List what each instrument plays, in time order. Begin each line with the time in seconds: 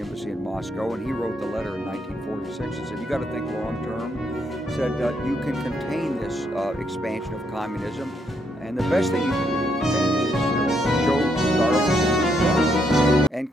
Already playing: woodwind section F4 C#5
0.02 tuba G#1, euphonium F4, concert bass drum, snare
0.20 french horn section G#3 C#4 F4
0.38 french horn section G#3 C#4 F4
0.54 tuba F#2, euphonium D#4, woodwind section F#4 A#4, trumpet section A#4, concert bass drum
0.73 french horn section F#3 A#3 F#4
0.87 french horn section F#3 A#3 F#4, trumpet section B4, snare
1.05 tuba C#2, euphonium C#4, trumpet section C#5, concert bass drum
1.22 french horn section F#3 A#3 F#4, euphonium A#3
1.41 french horn section F#3 A#3 F#4, euphonium D#4, snare
1.56 tuba F#2, euphonium C#4, trumpet section D#5, concert bass drum
1.74 french horn section F#3 A#3 F#4, euphonium A#3
1.91 french horn section F#3 A#3 F#4, euphonium B3, snare
2.08 tuba C#2, euphonium C#4, trumpet section C#5, concert bass drum
2.27 french horn section F#3 A#3 F#4
2.43 french horn section F#3 A#3 F#4, trumpet section A#4, snare
2.59 tuba D#2, euphonium D#4, woodwind section F#4 B4, trumpet section B4, concert bass drum
2.77 french horn section F#3 B3 F#4, euphonium B3
2.94 french horn section F#3 B3 F#4, euphonium C#4, snare
3.11 tuba D#2, euphonium D#4, trumpet section F#4, concert bass drum
3.29 french horn section F#3 B3 F#4
3.46 french horn section F#3 B3 F#4, trumpet section G#4, snare
3.61 tuba D#2, euphonium B3, trumpet section F#4, concert bass drum
3.82 french horn section F#3 B3 F#4
3.96 french horn section F#3 B3 F#4, trumpet section F4, snare
4.15 tuba D#2, euphonium D#4, trumpet section F#4, concert bass drum
4.30 french horn section F#3 B3 F#4, trumpet section A#4
4.48 french horn section F#3 B3 F#4, trumpet section B4, snare
4.65 tuba D2, euphonium B3, woodwind section F#4 B4, trumpet section D5, concert bass drum
4.85 french horn section F#3 B3 F#4
5.00 french horn section F#3 B3 F#4, trumpet section C#5, snare
5.16 tuba D2, woodwind section F#4 B4, trumpet section B4, concert bass drum
5.36 french horn section F#3 B3 F#4
5.51 french horn section F#3 B3 F#4, trumpet section A#4, snare
5.69 tuba C#2, euphonium C#4, woodwind section F#4 A#4, trumpet section G#4, concert bass drum
5.88 french horn section F#3 A#3 C#4
6.03 french horn section F#3 A#3 C#4, trumpet section F#4, snare
6.20 tuba C#2, euphonium F4, woodwind section F4 B4, trumpet section G#4, concert bass drum
6.40 french horn section F3 B3 C#4
6.56 french horn section F3 B3 C#4, snare
6.71 tuba F#2, woodwind section F#4 A#4, euphonium F#4, trumpet section A#4, concert bass drum
6.91 french horn section F#3 A#3 C#4
7.08 french horn section F#3 A#3 C#4, snare
7.24 tuba C#2, woodwind section C#4, concert bass drum
7.43 french horn section F#3 A#3 C#4
7.58 french horn section F#3 A#3 C#4, woodwind section D#4, snare
7.76 tuba F#2, woodwind section F4, concert bass drum, snare
7.94 french horn section F#3 A#3 C#4
8.11 french horn section F#3 A#3 C#4
8.27 tuba C#2, woodwind section F#4, concert bass drum, snare
8.44 french horn section F#3 A#3 C#4
8.62 french horn section F#3 A#3 C#4
8.78 tuba F#2, euphonium A#3, woodwind section A#4, trumpet section A#4, piccolo A#5, concert bass drum, snare, crash
8.96 french horn section F#3 A#3 C#4, snare
9.11 french horn section F#3 A#3 C#4, euphonium B3, trumpet section B4, woodwind section B4, piccolo B5, snare
9.29 tuba C#2, trombone section A#3, euphonium C#4, trumpet section C#5, woodwind section C#5, piccolo C#6, concert bass drum, snare
9.47 french horn section F#3 A#3 C#4
9.63 french horn section F#3 A#3 C#4
9.80 tuba F#2, euphonium D#4, trumpet section D#5, woodwind section D#5, piccolo D#6, concert bass drum, snare
9.98 french horn section F#3 A#3 C#4
10.14 french horn section F#3 A#3 C#4
10.32 tuba C#2, trombone section C#4, euphonium C#4, trumpet section C#5, woodwind section C#5, piccolo C#6, concert bass drum, snare
10.50 french horn section F#3 A#3 C#4
10.66 french horn section F#3 A#3 C#4, euphonium A#3, woodwind section A#4, trumpet section A#4, piccolo A#5, snare
10.83 tuba D#2, euphonium B3, trombone section D#4, trumpet section B4, woodwind section B4, piccolo B5, concert bass drum, snare, crash
11.00 french horn section F#3 B3 D#4, trombone section B3, snare
11.17 french horn section F#3 B3 D#4, trombone section C#4, snare
11.34 tuba D#2, euphonium F#3, trombone section D#4, woodwind section F#4, trumpet section F#4, piccolo F#5, concert bass drum, snare
11.53 french horn section F#3 B3 D#4
11.69 french horn section F#3 B3 D#4, euphonium G#3, trumpet section G#4, woodwind section G#4, piccolo G#5
11.86 tuba D#2, euphonium F#3, trumpet section F#4, woodwind section F#4, piccolo F#5, concert bass drum, snare
12.04 french horn section F#3 B3 D#4
12.20 euphonium F3, french horn section F#3 B3 D#4, woodwind section F4, trumpet section F4, piccolo F5
12.38 tuba D#2, euphonium F#3, trombone section B3, woodwind section F#4, trumpet section F#4, piccolo F#5, concert bass drum, snare
12.55 french horn section F#3 B3 D#4, euphonium A#3, woodwind section A#4, trumpet section A#4, piccolo A#5
12.72 french horn section F#3 B3 D#4, euphonium B3, woodwind section B4, trumpet section B4, piccolo B5, snare
12.89 tuba D2, euphonium B3, trombone section D4, woodwind section B4, trumpet section B4, piccolo B5, concert bass drum, snare, crash
13.08 french horn section F#3 B3 F#4, snare
13.24 euphonium C#4